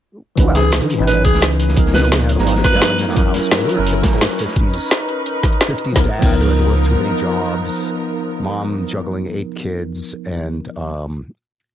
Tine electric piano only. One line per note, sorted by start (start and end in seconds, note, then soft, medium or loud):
0.36 0.96 E3 medium
0.36 0.96 C#4 medium
0.36 0.97 D#4 medium
0.40 0.98 B4 medium
0.97 1.74 E3 medium
0.97 1.75 C#4 medium
0.97 1.76 D#4 medium
1.01 1.76 B4 medium
1.75 2.35 F3 medium
1.75 2.36 B3 medium
1.75 2.37 D#4 medium
1.80 2.38 A#4 medium
2.36 3.13 F3 medium
2.36 3.14 B3 medium
2.36 3.15 D#4 medium
2.41 3.16 A#5 medium
3.14 3.74 F#3 medium
3.14 3.75 C#4 medium
3.14 3.76 E4 medium
3.19 3.77 A#4 medium
3.75 4.36 F#3 medium
3.75 4.37 C#4 medium
3.75 4.38 E4 medium
3.80 4.39 A#4 medium
5.92 6.04 F3 medium
5.92 6.05 B3 medium
5.97 6.06 D#4 medium
5.97 6.08 A#4 medium
6.19 9.20 F3 medium
6.19 9.22 B3 medium
6.23 9.24 D#4 medium
6.23 9.27 A#4 medium